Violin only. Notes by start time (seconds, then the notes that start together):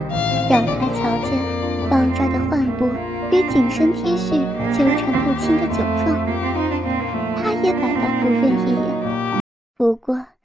0.11 F5
0.53 D#5
0.67 D5
0.81 C5
0.95 A#4
1.23 D5
2.94 F4
3.49 D#4
4.04 F#4
4.58 G4
5.70 F4
6.27 G4
6.55 F4
6.84 F4
7.40 D4
7.95 D#4
9.04 G4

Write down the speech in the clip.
让他瞧见包扎的患部 与紧身 T 恤纠缠不清的窘状。他也百般不愿意呀，不过